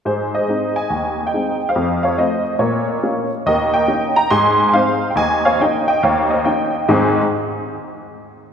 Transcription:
0.05 G#2 G#4 C5
0.34 C5 D#5
0.48 G#3 C4 D#4
0.76 D#5 G#5
0.90 D#2
1.27 D#5 G5
1.34 G#3 C4 D#4
1.69 C5 F5
1.76 F2
2.03 C#5 F5
2.18 A3 C4 F4 C5 D#5
2.55 A#2 C#5 D#5
2.60 A#4
3.03 A#3 C#4 F4
3.46 D#2 A#4 D#5
3.74 D#5 G5
3.88 A#3 C#4 D#4
4.16 G5 A#5
4.31 G#2 G#5 C6
4.69 G#5
4.73 G#3 C4 D#4 C5 F5
5.10 G5
5.15 D#2 D#5 G#5
5.45 C#5 F5
5.61 A#3 C#4 D#4 D#5 G5
5.88 D#5 G5
6.03 D#2 C#5 F5
6.30 C5 D#5
6.45 A#3 C#4 D#4 D#5 G5
6.89 G#2 D#3 C4 D#4 G#4 C5 G#5

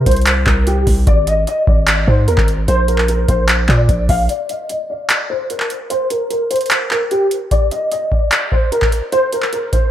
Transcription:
0.06 C2 C5, kick, closed hi-hat
0.11 closed hi-hat
0.16 closed hi-hat
0.21 closed hi-hat
0.26 clap, closed hi-hat
0.47 C2 A#4, kick, clap
0.67 G4, closed hi-hat
0.87 C2, kick, open hi-hat
1.07 G#1 D5, kick, closed hi-hat
1.27 D#5, closed hi-hat
1.47 D#5, closed hi-hat
1.67 G#1 D5, kick
1.88 clap, closed hi-hat
2.08 G#2 C5, kick
2.28 D#2 A#4, closed hi-hat
2.38 G#1, kick, clap
2.48 closed hi-hat
2.68 A#1 C5, closed hi-hat
2.88 A#4, closed hi-hat
2.98 clap
3.08 A#4, closed hi-hat
3.28 A#1 C5, kick, closed hi-hat
3.49 clap, closed hi-hat
3.69 A#2 D5, kick, clap
3.89 A#1, kick, closed hi-hat
4.09 A#1 F5, kick, open hi-hat
4.29 D5, closed hi-hat
4.49 D#5, closed hi-hat
4.69 D#5, closed hi-hat
4.90 D5
5.10 clap, closed hi-hat
5.30 C5
5.50 A#4, closed hi-hat
5.60 clap
5.70 closed hi-hat
5.90 C5, closed hi-hat
6.10 A#4, closed hi-hat
6.30 A#4, closed hi-hat
6.51 C5, closed hi-hat
6.56 closed hi-hat
6.61 closed hi-hat
6.66 closed hi-hat
6.71 clap, closed hi-hat
6.91 A#4, clap
7.11 G4, closed hi-hat
7.31 closed hi-hat
7.51 D5, kick, closed hi-hat
7.71 D#5, closed hi-hat
7.92 D#5, closed hi-hat
8.12 D5, kick
8.32 clap, closed hi-hat
8.52 C5, kick
8.72 A#4, closed hi-hat
8.82 kick, clap
8.92 closed hi-hat
9.12 C5, closed hi-hat
9.32 A#4, closed hi-hat
9.42 clap
9.53 A#4, closed hi-hat
9.73 C5, kick, closed hi-hat

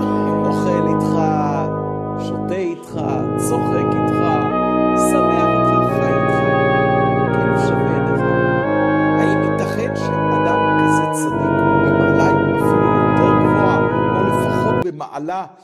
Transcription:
Already playing: G#1 D#3 G#3 B3 B4
2.89 G#1 B2 D#4 G#4 G#5
4.50 B1 B2 D#4 D#5 G#5
5.19 E4
5.88 A#1 C#3 G4 C#5 G5
7.27 C#3 G4 A#4 G5
7.95 F4
8.18 C5
8.62 G#1 D#3 D#4 C#5 G#5
9.98 D#3 D#4 B4 G#5
11.30 G1 C#3 E4 A#4 A#5
12.58 G#1 B2 D#4 G#4 B5
13.45 A#4
13.89 G#1 B2 E4 B4 B5

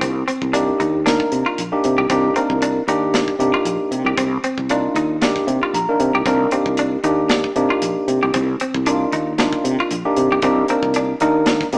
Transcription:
Already playing: A#3 D4 D#4 F4
0.01 C2 C4, kick, closed hi-hat
0.28 C4, muted fretless electric bass stroke, closed hi-hat
0.42 C2, kick
0.53 A#3 D4 D#4 G4, closed hi-hat
0.80 D#2 D#4, closed hi-hat
1.06 A#3 D4 D#4 A#4, snare, closed hi-hat
1.20 kick
1.32 C3, closed hi-hat
1.46 F4, muted fretless electric bass stroke
1.58 A#1, closed hi-hat
1.72 A#3 D4 D#4 G4, muted fretless electric bass stroke
1.84 C3, closed hi-hat
1.98 C2 G4
2.10 C2 A#3 C4 D4 D#4 G4, kick, closed hi-hat
2.36 A#3 C4 D4 D#4 A#4, muted fretless electric bass stroke, closed hi-hat
2.50 C2, kick
2.62 D4, closed hi-hat
2.88 D#2 A#3 D4 D#4 G4, closed hi-hat
3.14 D4, snare, closed hi-hat
3.28 kick
3.39 C3 A#3 D4 D#4 G4, closed hi-hat
3.53 F4, muted fretless electric bass stroke
3.65 A#1, closed hi-hat
3.91 C3, closed hi-hat
4.05 C2 G4
4.18 C2 C4, kick, closed hi-hat
4.43 C4, muted fretless electric bass stroke, closed hi-hat
4.58 C2, kick
4.69 A#3 D4 D#4 F4, closed hi-hat
4.95 D#2 D#4, closed hi-hat
5.21 A#3 D4 D#4 G4, snare, closed hi-hat
5.36 kick, snare
5.47 C3, closed hi-hat
5.62 F4, muted fretless electric bass stroke
5.74 A#1 A#5, closed hi-hat
5.88 A#3 D4 D#4 A#4, muted fretless electric bass stroke
6.00 C3, closed hi-hat
6.14 C2 G4
6.25 C2 A#3 C4 D4 D#4 A#4, kick, closed hi-hat
6.51 A#3 C4 D4 D#4 G4, muted fretless electric bass stroke, closed hi-hat
6.66 C2, kick
6.77 D4, closed hi-hat
7.04 D#2 A#3 D4 D#4 G4, closed hi-hat
7.29 D4, snare, closed hi-hat
7.44 kick
7.56 C3 A#3 D4 D#4 G4, closed hi-hat
7.70 F4, muted fretless electric bass stroke
7.82 A#1, closed hi-hat
7.96 muted fretless electric bass stroke
8.08 C3, closed hi-hat
8.23 C2 G4
8.34 C2 C4, kick, closed hi-hat
8.60 C4, muted fretless electric bass stroke, closed hi-hat
8.74 C2, kick
8.86 A#3 D4 D#4 F4, closed hi-hat
9.12 D#2 D#4, closed hi-hat
9.38 A#3 D4 D#4 F4, snare, closed hi-hat
9.53 kick
9.64 C3, closed hi-hat
9.79 F4, muted fretless electric bass stroke
9.91 A#1, closed hi-hat
10.05 A#3 D4 D#4 G4, muted fretless electric bass stroke
10.16 C3, closed hi-hat
10.31 C2 G4
10.42 C2 A#3 C4 D4 D#4 G4, kick, closed hi-hat
10.68 A#3 C4 D4 D#4 A#4, muted fretless electric bass stroke, closed hi-hat
10.83 C2, kick
10.94 D4, closed hi-hat
11.20 D#2 A#3 D4 D#4 A#4, closed hi-hat
11.46 D4, snare, closed hi-hat
11.60 kick, snare
11.73 C3 A#3 D4 D#4 G4, closed hi-hat

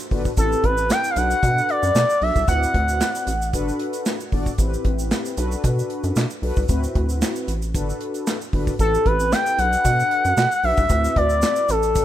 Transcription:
0.11 G1 D4 F#4 A4 B4, kick, open hi-hat
0.25 kick, shaker
0.37 A1 C4 E4 G4 A4 B4, kick, closed hi-hat, shaker
0.52 shaker
0.64 A1 B4, kick, closed hi-hat
0.78 shaker
0.90 G5, snare, clap, closed hi-hat, shaker
1.04 shaker
1.10 F5
1.16 B1 D4 F#4 A4 B4 F#5, closed hi-hat, shaker
1.31 shaker
1.43 B2, kick, closed hi-hat, shaker
1.58 shaker
1.69 D5, closed hi-hat
1.83 F#2, shaker
1.95 B2, snare, clap, closed hi-hat, shaker
2.10 shaker
2.21 B1 D4 F#4 A4 D5 E5, open hi-hat
2.36 C2, kick, shaker
2.48 D2 C4 E4 F#4 B4 F#5, kick, closed hi-hat, shaker
2.63 shaker
2.74 D2, kick, closed hi-hat
2.89 shaker
3.00 snare, clap, closed hi-hat, shaker
3.15 shaker
3.27 A1, closed hi-hat, shaker
3.42 shaker
3.53 G1 D4 F#4 A4 B4, kick, closed hi-hat, shaker
3.68 shaker
3.79 closed hi-hat
3.93 closed hi-hat, shaker
4.06 snare, clap, closed hi-hat, shaker
4.20 shaker
4.32 G1 D4 F#4 A4 D5, kick, open hi-hat
4.46 kick, shaker
4.58 A1 C4 E4 G4 B4, kick, closed hi-hat, shaker
4.74 shaker
4.85 A1, kick, closed hi-hat
4.99 shaker
5.11 snare, clap, closed hi-hat, shaker
5.25 shaker
5.37 B1 D4 F#4 A4 B4, closed hi-hat, shaker
5.52 shaker
5.64 B2, kick, closed hi-hat, shaker
5.79 shaker
5.90 closed hi-hat
6.04 F#2, closed hi-hat, shaker
6.16 B2, snare, clap, closed hi-hat, shaker
6.30 shaker
6.42 B1 D4 F#4 A4 B4, open hi-hat
6.56 C2, kick, shaker
6.69 D2 C4 E4 F#4 B4, kick, closed hi-hat, shaker
6.84 shaker
6.95 D2, kick, closed hi-hat
7.09 shaker
7.22 snare, clap, closed hi-hat, shaker
7.36 shaker
7.48 A1, closed hi-hat, shaker
7.62 closed hi-hat, shaker
7.74 G1 D4 F#4 A4 B4, kick, closed hi-hat, shaker
7.90 shaker
8.01 closed hi-hat
8.14 closed hi-hat, shaker
8.27 snare, clap, closed hi-hat, shaker
8.41 shaker
8.53 G1 D4 F#4 A4 B4, kick, open hi-hat
8.67 kick, shaker
8.79 A1 C4 E4 G4 A4 B4, kick, closed hi-hat, shaker
8.95 shaker
9.06 A1 B4, kick, closed hi-hat
9.20 shaker
9.32 G5, snare, clap, closed hi-hat, shaker
9.46 shaker
9.59 B1 D4 F#4 A4 B4 F#5, closed hi-hat, shaker
9.73 closed hi-hat, shaker
9.85 B2, kick, closed hi-hat, shaker
10.00 shaker
10.11 closed hi-hat
10.25 F#2, closed hi-hat, shaker
10.37 B2, snare, clap, closed hi-hat, shaker
10.51 shaker
10.63 B1 D4 F#4 A4 B4 E5, open hi-hat
10.77 C2, kick, shaker
10.89 D2 C4 E4 F#4 A4, kick, closed hi-hat, shaker
10.97 B4
11.04 shaker
11.16 D2 D5, kick, closed hi-hat
11.29 shaker
11.42 snare, clap, closed hi-hat, shaker
11.56 shaker
11.69 A1 A4, closed hi-hat, shaker
11.83 closed hi-hat, shaker
11.95 G1 B3 D4 F#4 A4, kick, closed hi-hat, shaker

